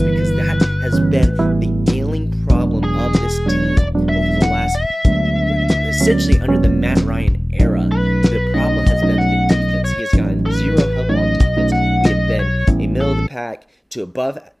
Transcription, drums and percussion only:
0.60 snare loud
0.60 closed hi-hat medium
1.23 kick loud
1.23 closed hi-hat medium
1.86 snare loud
1.86 closed hi-hat medium
2.50 kick loud
2.50 closed hi-hat medium
3.13 snare loud
3.13 closed hi-hat medium
3.77 kick loud
3.77 closed hi-hat medium
4.40 snare loud
4.40 closed hi-hat medium
5.05 kick loud
5.05 closed hi-hat medium
5.69 snare loud
5.69 closed hi-hat medium
6.32 kick loud
6.32 closed hi-hat medium
6.64 kick medium
6.95 snare loud
6.95 closed hi-hat medium
7.28 kick medium
7.60 kick medium
7.60 closed hi-hat medium
8.23 snare loud
8.23 closed hi-hat medium
8.87 kick loud
8.87 closed hi-hat medium
9.20 snare soft
9.49 snare loud
9.49 closed hi-hat medium
9.67 snare soft
10.13 kick loud
10.13 closed hi-hat medium
10.77 snare loud
10.77 closed hi-hat medium
11.40 kick loud
11.40 closed hi-hat medium
11.74 snare soft
12.04 snare loud
12.04 closed hi-hat medium
12.67 kick loud
12.67 closed hi-hat medium

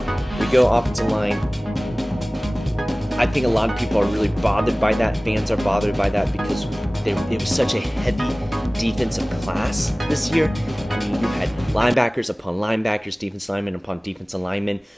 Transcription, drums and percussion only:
0.18 kick medium
0.18 closed hi-hat medium
0.40 snare medium
0.40 closed hi-hat medium
0.52 snare loud
0.52 closed hi-hat medium
0.63 kick loud
0.63 closed hi-hat medium
0.74 snare soft
0.74 high bongo medium
0.74 high conga medium
0.85 kick loud
0.85 closed hi-hat medium
0.85 low conga medium
1.08 snare loud
1.08 closed hi-hat medium
1.08 high conga medium
1.30 snare soft
1.30 closed hi-hat medium
1.43 kick loud
1.43 high conga medium
1.43 low conga medium
1.53 closed hi-hat medium
1.76 snare medium
1.76 closed hi-hat medium
1.76 high conga medium
1.76 low conga medium
1.98 snare loud
1.98 closed hi-hat medium
2.11 high conga loud
2.21 closed hi-hat medium
2.21 high bongo medium
2.34 snare medium
2.43 kick loud
2.43 closed hi-hat loud
2.55 snare soft
2.55 high bongo medium
2.55 high conga loud
2.66 kick medium
2.66 closed hi-hat medium
2.66 low conga loud
2.88 snare loud
2.88 closed hi-hat medium
2.88 high conga medium
3.01 closed hi-hat soft
3.10 snare soft
3.10 closed hi-hat medium
3.23 kick medium
3.23 high conga loud
3.23 low conga medium
3.33 closed hi-hat loud
3.33 high bongo medium
3.46 snare medium
3.55 closed hi-hat medium
3.55 high bongo medium
3.55 high conga medium
3.55 low conga medium
3.79 closed hi-hat medium
3.91 snare loud
3.91 high conga loud
4.02 open hi-hat medium
4.13 snare medium
4.13 high bongo medium
4.24 kick loud
4.24 closed hi-hat medium
4.37 snare medium
4.37 high bongo medium
4.37 high conga loud
4.46 kick loud
4.46 closed hi-hat medium
4.46 low conga loud
4.69 snare loud
4.69 closed hi-hat medium
4.69 high conga medium
4.91 snare soft
4.91 closed hi-hat medium
5.04 kick medium
5.04 high conga loud
5.04 low conga medium
5.14 closed hi-hat medium
5.36 snare soft
5.36 closed hi-hat medium
5.36 high conga medium
5.36 low conga medium
5.58 snare loud
5.58 closed hi-hat medium
5.72 high conga loud
5.81 closed hi-hat medium
5.81 high bongo medium
5.93 snare medium
6.04 kick loud
6.04 closed hi-hat medium
6.16 snare soft
6.16 high bongo soft
6.16 high conga loud
6.26 kick medium
6.26 closed hi-hat medium
6.26 low conga medium
6.49 snare loud
6.49 closed hi-hat medium
6.49 high conga medium
6.61 closed hi-hat soft
6.72 snare medium
6.72 closed hi-hat medium
6.84 kick medium
6.84 high conga loud
6.84 low conga medium
6.94 closed hi-hat medium
6.94 high bongo medium
7.07 snare medium
7.17 closed hi-hat medium
7.17 high bongo soft
7.17 high conga medium
7.17 low conga medium
7.39 closed hi-hat medium
7.51 snare loud
7.51 high conga medium
7.62 snare loud
7.62 closed hi-hat medium
7.74 snare medium
7.74 high bongo medium
7.84 kick loud
7.84 closed hi-hat medium
7.96 snare medium
7.96 high bongo medium
7.96 high conga medium
8.07 kick medium
8.07 closed hi-hat medium
8.07 low conga medium
8.29 snare loud
8.29 closed hi-hat medium
8.29 high conga medium
8.52 snare medium
8.52 closed hi-hat medium
8.65 kick medium
8.65 high conga medium
8.65 low conga medium
8.75 closed hi-hat medium
8.97 snare medium
8.97 closed hi-hat medium
8.97 high conga medium
8.97 low conga medium
9.20 snare loud
9.20 closed hi-hat medium
9.32 high conga loud
9.42 closed hi-hat medium
9.42 high bongo medium
9.55 snare medium
9.64 kick loud
9.64 closed hi-hat medium
9.78 snare soft
9.78 high bongo medium
9.78 high conga medium
9.88 kick medium
9.88 closed hi-hat medium
9.88 low conga medium
10.09 snare loud
10.09 closed hi-hat loud
10.09 high conga medium
10.23 closed hi-hat soft
10.32 snare soft
10.32 closed hi-hat medium
10.45 kick medium
10.45 high conga medium
10.45 low conga medium
10.55 closed hi-hat medium
10.55 high bongo medium
10.68 snare medium
10.78 closed hi-hat medium
10.78 high bongo medium
10.78 high conga medium
10.78 low conga medium
11.01 closed hi-hat medium
11.13 snare loud
11.13 high conga medium
11.23 open hi-hat medium
11.36 snare medium
11.36 high bongo medium
11.46 kick loud
11.46 closed hi-hat medium
11.58 snare medium
11.58 high bongo medium
11.58 high conga medium
11.68 kick medium
11.68 closed hi-hat medium
11.68 low conga loud
11.90 closed hi-hat medium

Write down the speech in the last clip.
we go offensive line. I think a lot of people are really bothered by that. Fans are bothered by that because they, it was such a heavy defensive class this year I mean, you had linebackers upon linebackers, defense linemen upon defense linemen,